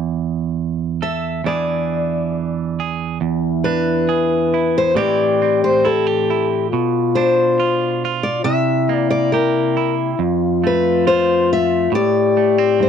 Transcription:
Already playing: clean electric guitar E2
1.02 clean electric guitar A4, steel-string acoustic guitar E5
1.44 clean electric guitar E2 E3 D4 E4 G#4, steel-string acoustic guitar D5
2.80 clean electric guitar G#4
3.21 clean electric guitar E2, french horn E4
3.64 clean electric guitar D4, steel-string acoustic guitar B4
4.09 clean electric guitar G#4
4.54 clean electric guitar E4
4.78 steel-string acoustic guitar C5
4.95 clean electric guitar A2 E3 C4 E4 G4, french horn G4, steel-string acoustic guitar D5
5.42 clean electric guitar C4
5.64 steel-string acoustic guitar C5
5.85 clean electric guitar E4, steel-string acoustic guitar A4
6.07 clean electric guitar G4
6.30 clean electric guitar E4
6.70 clean electric guitar B2, french horn F4
7.15 clean electric guitar D4, steel-string acoustic guitar C5
7.59 clean electric guitar F4
8.05 clean electric guitar F4
8.23 steel-string acoustic guitar D5
8.39 french horn F4
8.44 clean electric guitar C3, french horn E4, steel-string acoustic guitar E5
8.89 clean electric guitar A#3
8.95 steel-string acoustic guitar D5
9.11 steel-string acoustic guitar D5
9.32 clean electric guitar G4, steel-string acoustic guitar A#4
9.77 clean electric guitar E4
10.13 french horn E4
10.19 clean electric guitar F2, french horn F4
10.64 clean electric guitar A3, steel-string acoustic guitar B4
11.07 clean electric guitar F4, steel-string acoustic guitar C5
11.53 steel-string acoustic guitar E5
11.92 clean electric guitar A2, french horn G4, steel-string acoustic guitar D5
12.37 clean electric guitar A3
12.58 clean electric guitar C4
12.80 clean electric guitar G2, steel-string acoustic guitar C5

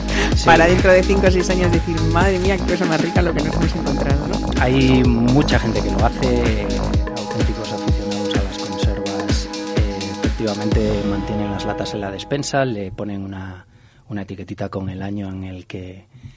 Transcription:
Already playing: analog synth pad G#3 D#4 G#4 G#5
0.00 wobble bass G#1
0.08 closed hi-hat, open hi-hat, ride, tambourine
0.22 closed hi-hat, tambourine
0.32 wobble bass G#1, kick, closed hi-hat, open hi-hat, ride, tambourine
0.45 tambourine
0.55 snare, closed hi-hat, open hi-hat, ride, tambourine
0.69 fm bass B1, closed hi-hat, tambourine
0.79 kick, snare, closed hi-hat, ride, tambourine
0.93 wobble bass B1, snare, closed hi-hat
1.02 snare, closed hi-hat, open hi-hat, ride, tambourine
1.10 closed hi-hat
1.16 digital synth lead G#4, snare, closed hi-hat, tambourine
1.25 wobble bass G#1, digital synth lead G#4, kick, closed hi-hat, ride, tambourine
1.39 cross-stick, snare, closed hi-hat, tambourine
1.50 snare, open hi-hat, ride, tambourine
1.63 fm bass G#1, cross-stick, closed hi-hat, tambourine
1.73 kick, snare, closed hi-hat, ride, tambourine
1.87 tambourine
1.97 fm bass G#1, closed hi-hat, open hi-hat, ride, tambourine
2.11 snare, closed hi-hat, tambourine
2.21 kick, snare, closed hi-hat, ride, tambourine
2.28 snare, closed hi-hat
2.34 snare, closed hi-hat, tambourine
2.40 snare, closed hi-hat
2.45 wobble bass G#1, kick, closed hi-hat, open hi-hat, ride, tambourine
2.58 wobble bass B1, closed hi-hat, tambourine
2.68 snare, closed hi-hat, ride, tambourine
2.82 snare, tambourine
2.92 snare, closed hi-hat, open hi-hat, ride, tambourine
2.99 snare, closed hi-hat
3.05 snare, open hi-hat, tambourine
3.15 wobble bass G#1, analog synth pad G#3 D#4 B4, kick, closed hi-hat, tambourine, impact
3.28 analog synth pad B4, cross-stick
3.39 closed hi-hat, open hi-hat, tambourine
3.53 wobble bass G#1, cross-stick, snare, closed hi-hat, tambourine
3.62 kick, snare, closed hi-hat, tambourine
3.76 wobble bass G#1, tambourine
3.86 closed hi-hat, open hi-hat, tambourine
4.00 closed hi-hat, tambourine
4.10 wobble bass G#1, kick, closed hi-hat, open hi-hat, tambourine
4.24 tambourine
4.33 closed hi-hat, open hi-hat, tambourine
4.47 wobble bass B1, closed hi-hat, tambourine
4.57 kick, snare, closed hi-hat, tambourine
4.71 wobble bass B1, snare
4.81 closed hi-hat, open hi-hat, tambourine
4.88 closed hi-hat
4.95 digital synth lead G#4, closed hi-hat, tambourine
5.04 wobble bass G#1, digital synth lead G#4, kick, closed hi-hat, tambourine
5.28 snare, closed hi-hat, open hi-hat, tambourine
5.42 wobble bass G#1, digital synth lead B4, cross-stick, closed hi-hat, tambourine
5.51 digital synth lead B4, kick, snare, closed hi-hat, tambourine
5.65 tambourine
5.75 wobble bass G#1, closed hi-hat, open hi-hat, tambourine
5.89 snare, closed hi-hat, tambourine
5.99 kick, snare, closed hi-hat, tambourine
6.12 tambourine
6.23 wobble bass B1, closed hi-hat, open hi-hat, tambourine
6.36 closed hi-hat, tambourine
6.45 kick, snare, closed hi-hat, tambourine
6.60 wobble bass G#1
6.70 closed hi-hat, open hi-hat, tambourine
6.77 closed hi-hat
6.83 snare, closed hi-hat, tambourine
6.93 kick, closed hi-hat, tambourine
7.07 cross-stick
7.16 closed hi-hat, open hi-hat, tambourine
7.31 cross-stick, snare, closed hi-hat, tambourine
7.40 kick, snare, closed hi-hat, tambourine
7.55 tambourine
7.64 closed hi-hat, open hi-hat, tambourine
7.78 closed hi-hat, tambourine
7.87 kick, closed hi-hat, open hi-hat, tambourine
8.01 tambourine
8.11 closed hi-hat, open hi-hat, tambourine
8.25 closed hi-hat, tambourine
8.35 kick, snare, closed hi-hat, tambourine
8.49 snare
8.58 closed hi-hat, open hi-hat, tambourine
8.66 closed hi-hat
8.72 closed hi-hat, tambourine
8.83 kick, closed hi-hat, tambourine
9.06 snare, closed hi-hat, open hi-hat, tambourine
9.19 cross-stick, closed hi-hat, tambourine
9.29 kick, snare, closed hi-hat, tambourine
9.44 tambourine
9.53 closed hi-hat, open hi-hat, tambourine
9.67 snare, closed hi-hat, tambourine
9.77 kick, snare, closed hi-hat, tambourine
9.91 tambourine
10.01 closed hi-hat, open hi-hat, tambourine
10.14 closed hi-hat, tambourine
10.24 kick, snare, closed hi-hat, tambourine
10.47 closed hi-hat, open hi-hat, tambourine
10.55 closed hi-hat
10.61 snare, closed hi-hat, tambourine
10.72 wobble bass G#1, analog synth pad D#4, kick, crash, impact
10.80 analog synth pad B4
10.87 analog synth pad G#5

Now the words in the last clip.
Sí. para dentro de cinco o seis años decir, madre mía, qué cosa más rica lo que nos hemos encontrado, ¿no? Hay mucha gente que lo hace, eh, auténticos aficionados a las conservas, eh, efectivamente mantienen las latas en la despensa, le ponen una, una etiquetita con el año en el que,